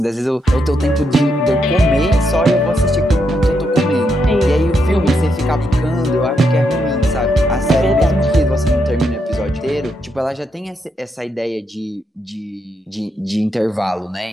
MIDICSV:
0, 0, Header, 1, 5, 480
1, 0, Start_track
1, 0, Key_signature, 2, "major"
1, 0, Tempo, 656455
1, 347, Time_signature, 4, 2, 24, 8
1, 9413, End_track
2, 0, Start_track
2, 0, Title_t, "Soft synth lead"
2, 0, Program_c, 0, 80
2, 599, Note_on_c, 0, 73, 85
2, 702, Note_off_c, 0, 73, 0
2, 839, Note_on_c, 0, 74, 95
2, 1314, Note_on_c, 0, 76, 114
2, 1324, Note_off_c, 0, 74, 0
2, 1554, Note_on_c, 0, 74, 106
2, 1565, Note_off_c, 0, 76, 0
2, 2275, Note_on_c, 0, 71, 102
2, 2286, Note_off_c, 0, 74, 0
2, 3949, Note_off_c, 0, 71, 0
2, 4432, Note_on_c, 0, 73, 100
2, 5155, Note_on_c, 0, 74, 100
2, 5166, Note_off_c, 0, 73, 0
2, 5636, Note_on_c, 0, 76, 100
2, 5646, Note_off_c, 0, 74, 0
2, 5875, Note_on_c, 0, 74, 98
2, 5886, Note_off_c, 0, 76, 0
2, 7789, Note_off_c, 0, 74, 0
2, 9413, End_track
3, 0, Start_track
3, 0, Title_t, "Clean electric guitar"
3, 0, Program_c, 1, 27
3, 345, Note_on_c, 1, 50, 71
3, 584, Note_on_c, 1, 54, 53
3, 832, Note_on_c, 1, 62, 66
3, 1071, Note_on_c, 1, 55, 59
3, 1188, Note_off_c, 1, 55, 0
3, 1188, Note_on_c, 1, 57, 48
3, 1306, Note_off_c, 1, 54, 0
3, 1309, Note_on_c, 1, 54, 58
3, 1548, Note_off_c, 1, 62, 0
3, 1551, Note_on_c, 1, 62, 49
3, 1785, Note_off_c, 1, 57, 0
3, 1793, Note_on_c, 1, 57, 61
3, 2027, Note_off_c, 1, 54, 0
3, 2030, Note_on_c, 1, 54, 52
3, 2269, Note_on_c, 1, 43, 76
3, 2318, Note_off_c, 1, 57, 0
3, 2505, Note_off_c, 1, 54, 0
3, 2508, Note_on_c, 1, 54, 53
3, 2752, Note_off_c, 1, 62, 0
3, 2755, Note_on_c, 1, 62, 65
3, 2904, Note_off_c, 1, 50, 0
3, 2989, Note_on_c, 1, 59, 55
3, 3223, Note_off_c, 1, 54, 0
3, 3226, Note_on_c, 1, 54, 67
3, 3470, Note_off_c, 1, 62, 0
3, 3473, Note_on_c, 1, 62, 58
3, 3706, Note_off_c, 1, 59, 0
3, 3709, Note_on_c, 1, 59, 61
3, 3940, Note_off_c, 1, 54, 0
3, 3943, Note_on_c, 1, 54, 53
3, 4186, Note_off_c, 1, 43, 0
3, 4188, Note_on_c, 1, 47, 79
3, 4425, Note_off_c, 1, 54, 0
3, 4428, Note_on_c, 1, 54, 55
3, 4662, Note_off_c, 1, 62, 0
3, 4665, Note_on_c, 1, 62, 63
3, 4899, Note_off_c, 1, 59, 0
3, 4901, Note_on_c, 1, 57, 58
3, 5140, Note_off_c, 1, 54, 0
3, 5143, Note_on_c, 1, 54, 68
3, 5377, Note_off_c, 1, 62, 0
3, 5380, Note_on_c, 1, 62, 53
3, 5623, Note_off_c, 1, 57, 0
3, 5626, Note_on_c, 1, 57, 62
3, 5859, Note_off_c, 1, 54, 0
3, 5862, Note_on_c, 1, 54, 63
3, 6105, Note_off_c, 1, 47, 0
3, 6334, Note_off_c, 1, 54, 0
3, 6337, Note_on_c, 1, 54, 56
3, 6820, Note_off_c, 1, 57, 0
3, 6823, Note_on_c, 1, 57, 57
3, 7057, Note_off_c, 1, 54, 0
3, 7060, Note_on_c, 1, 54, 61
3, 7537, Note_off_c, 1, 57, 0
3, 7540, Note_on_c, 1, 57, 59
3, 7773, Note_off_c, 1, 54, 0
3, 7776, Note_on_c, 1, 54, 57
3, 7939, Note_off_c, 1, 62, 0
3, 8434, Note_off_c, 1, 54, 0
3, 8436, Note_off_c, 1, 57, 0
3, 9413, End_track
4, 0, Start_track
4, 0, Title_t, "Analog synth bass"
4, 0, Program_c, 2, 38
4, 350, Note_on_c, 2, 38, 106
4, 733, Note_off_c, 2, 38, 0
4, 829, Note_on_c, 2, 50, 91
4, 1020, Note_off_c, 2, 50, 0
4, 1070, Note_on_c, 2, 38, 90
4, 1261, Note_off_c, 2, 38, 0
4, 1306, Note_on_c, 2, 33, 95
4, 1498, Note_off_c, 2, 33, 0
4, 1550, Note_on_c, 2, 33, 92
4, 1741, Note_off_c, 2, 33, 0
4, 1789, Note_on_c, 2, 35, 94
4, 1980, Note_off_c, 2, 35, 0
4, 2029, Note_on_c, 2, 30, 92
4, 2220, Note_off_c, 2, 30, 0
4, 2269, Note_on_c, 2, 31, 103
4, 2652, Note_off_c, 2, 31, 0
4, 2748, Note_on_c, 2, 43, 94
4, 2939, Note_off_c, 2, 43, 0
4, 2989, Note_on_c, 2, 31, 84
4, 3180, Note_off_c, 2, 31, 0
4, 3231, Note_on_c, 2, 38, 86
4, 3421, Note_off_c, 2, 38, 0
4, 3467, Note_on_c, 2, 38, 79
4, 3658, Note_off_c, 2, 38, 0
4, 3707, Note_on_c, 2, 40, 73
4, 3898, Note_off_c, 2, 40, 0
4, 3947, Note_on_c, 2, 33, 96
4, 4138, Note_off_c, 2, 33, 0
4, 4185, Note_on_c, 2, 35, 101
4, 4568, Note_off_c, 2, 35, 0
4, 4664, Note_on_c, 2, 47, 102
4, 4856, Note_off_c, 2, 47, 0
4, 4902, Note_on_c, 2, 35, 79
4, 5095, Note_off_c, 2, 35, 0
4, 5140, Note_on_c, 2, 30, 86
4, 5333, Note_off_c, 2, 30, 0
4, 5386, Note_on_c, 2, 30, 91
4, 5577, Note_off_c, 2, 30, 0
4, 5626, Note_on_c, 2, 33, 82
4, 5817, Note_off_c, 2, 33, 0
4, 5862, Note_on_c, 2, 37, 85
4, 6054, Note_off_c, 2, 37, 0
4, 6103, Note_on_c, 2, 38, 94
4, 6674, Note_off_c, 2, 38, 0
4, 6821, Note_on_c, 2, 38, 86
4, 7014, Note_off_c, 2, 38, 0
4, 7064, Note_on_c, 2, 33, 91
4, 7256, Note_off_c, 2, 33, 0
4, 7303, Note_on_c, 2, 30, 82
4, 7495, Note_off_c, 2, 30, 0
4, 7544, Note_on_c, 2, 30, 69
4, 7736, Note_off_c, 2, 30, 0
4, 7786, Note_on_c, 2, 37, 82
4, 7977, Note_off_c, 2, 37, 0
4, 9413, End_track
5, 0, Start_track
5, 0, Title_t, "Drums"
5, 348, Note_on_c, 9, 42, 79
5, 349, Note_on_c, 9, 36, 101
5, 421, Note_off_c, 9, 42, 0
5, 422, Note_off_c, 9, 36, 0
5, 587, Note_on_c, 9, 42, 62
5, 660, Note_off_c, 9, 42, 0
5, 704, Note_on_c, 9, 42, 49
5, 777, Note_off_c, 9, 42, 0
5, 827, Note_on_c, 9, 42, 81
5, 838, Note_on_c, 9, 38, 94
5, 900, Note_off_c, 9, 42, 0
5, 911, Note_off_c, 9, 38, 0
5, 1071, Note_on_c, 9, 42, 60
5, 1144, Note_off_c, 9, 42, 0
5, 1306, Note_on_c, 9, 36, 89
5, 1310, Note_on_c, 9, 42, 83
5, 1379, Note_off_c, 9, 36, 0
5, 1383, Note_off_c, 9, 42, 0
5, 1549, Note_on_c, 9, 36, 81
5, 1555, Note_on_c, 9, 42, 83
5, 1623, Note_off_c, 9, 36, 0
5, 1628, Note_off_c, 9, 42, 0
5, 1796, Note_on_c, 9, 42, 66
5, 1801, Note_on_c, 9, 38, 103
5, 1869, Note_off_c, 9, 42, 0
5, 1874, Note_off_c, 9, 38, 0
5, 2027, Note_on_c, 9, 42, 67
5, 2028, Note_on_c, 9, 36, 68
5, 2100, Note_off_c, 9, 42, 0
5, 2101, Note_off_c, 9, 36, 0
5, 2270, Note_on_c, 9, 36, 103
5, 2270, Note_on_c, 9, 42, 87
5, 2343, Note_off_c, 9, 36, 0
5, 2343, Note_off_c, 9, 42, 0
5, 2399, Note_on_c, 9, 38, 28
5, 2472, Note_off_c, 9, 38, 0
5, 2506, Note_on_c, 9, 36, 97
5, 2506, Note_on_c, 9, 42, 59
5, 2579, Note_off_c, 9, 42, 0
5, 2580, Note_off_c, 9, 36, 0
5, 2748, Note_on_c, 9, 42, 76
5, 2758, Note_on_c, 9, 38, 95
5, 2821, Note_off_c, 9, 42, 0
5, 2831, Note_off_c, 9, 38, 0
5, 2992, Note_on_c, 9, 42, 57
5, 3065, Note_off_c, 9, 42, 0
5, 3102, Note_on_c, 9, 36, 82
5, 3175, Note_off_c, 9, 36, 0
5, 3226, Note_on_c, 9, 42, 81
5, 3299, Note_off_c, 9, 42, 0
5, 3466, Note_on_c, 9, 36, 84
5, 3474, Note_on_c, 9, 42, 74
5, 3539, Note_off_c, 9, 36, 0
5, 3547, Note_off_c, 9, 42, 0
5, 3709, Note_on_c, 9, 42, 73
5, 3714, Note_on_c, 9, 38, 104
5, 3782, Note_off_c, 9, 42, 0
5, 3787, Note_off_c, 9, 38, 0
5, 3942, Note_on_c, 9, 42, 68
5, 4015, Note_off_c, 9, 42, 0
5, 4186, Note_on_c, 9, 36, 95
5, 4188, Note_on_c, 9, 42, 82
5, 4259, Note_off_c, 9, 36, 0
5, 4261, Note_off_c, 9, 42, 0
5, 4422, Note_on_c, 9, 42, 69
5, 4495, Note_off_c, 9, 42, 0
5, 4666, Note_on_c, 9, 42, 80
5, 4677, Note_on_c, 9, 38, 96
5, 4739, Note_off_c, 9, 42, 0
5, 4750, Note_off_c, 9, 38, 0
5, 4905, Note_on_c, 9, 42, 60
5, 4978, Note_off_c, 9, 42, 0
5, 5138, Note_on_c, 9, 36, 89
5, 5142, Note_on_c, 9, 42, 84
5, 5211, Note_off_c, 9, 36, 0
5, 5215, Note_off_c, 9, 42, 0
5, 5383, Note_on_c, 9, 36, 79
5, 5388, Note_on_c, 9, 42, 78
5, 5457, Note_off_c, 9, 36, 0
5, 5461, Note_off_c, 9, 42, 0
5, 5626, Note_on_c, 9, 42, 72
5, 5631, Note_on_c, 9, 38, 111
5, 5699, Note_off_c, 9, 42, 0
5, 5704, Note_off_c, 9, 38, 0
5, 5861, Note_on_c, 9, 42, 60
5, 5862, Note_on_c, 9, 36, 83
5, 5934, Note_off_c, 9, 42, 0
5, 5935, Note_off_c, 9, 36, 0
5, 6099, Note_on_c, 9, 42, 74
5, 6103, Note_on_c, 9, 36, 106
5, 6172, Note_off_c, 9, 42, 0
5, 6176, Note_off_c, 9, 36, 0
5, 6337, Note_on_c, 9, 42, 66
5, 6340, Note_on_c, 9, 36, 101
5, 6410, Note_off_c, 9, 42, 0
5, 6413, Note_off_c, 9, 36, 0
5, 6580, Note_on_c, 9, 42, 83
5, 6591, Note_on_c, 9, 38, 99
5, 6653, Note_off_c, 9, 42, 0
5, 6664, Note_off_c, 9, 38, 0
5, 6819, Note_on_c, 9, 36, 83
5, 6823, Note_on_c, 9, 42, 62
5, 6892, Note_off_c, 9, 36, 0
5, 6897, Note_off_c, 9, 42, 0
5, 6937, Note_on_c, 9, 36, 91
5, 7010, Note_off_c, 9, 36, 0
5, 7070, Note_on_c, 9, 38, 48
5, 7143, Note_off_c, 9, 38, 0
5, 7191, Note_on_c, 9, 38, 48
5, 7265, Note_off_c, 9, 38, 0
5, 7423, Note_on_c, 9, 48, 52
5, 7496, Note_off_c, 9, 48, 0
5, 7542, Note_on_c, 9, 47, 79
5, 7615, Note_off_c, 9, 47, 0
5, 7782, Note_on_c, 9, 43, 89
5, 7855, Note_off_c, 9, 43, 0
5, 7906, Note_on_c, 9, 43, 82
5, 7979, Note_off_c, 9, 43, 0
5, 9413, End_track
0, 0, End_of_file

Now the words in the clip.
Às vezes eu, é o teu tempo de, de eu comer só e eu vou assistir aquilo enquanto eu tô comendo. Sim. E aí o filme, Uhum. você ficar picando, eu acho que é ruim, sabe? A série, verdade. mesmo que você não termine o episódio inteiro, tipo, ela já tem essa, essa ideia de, de, de, de intervalo, né?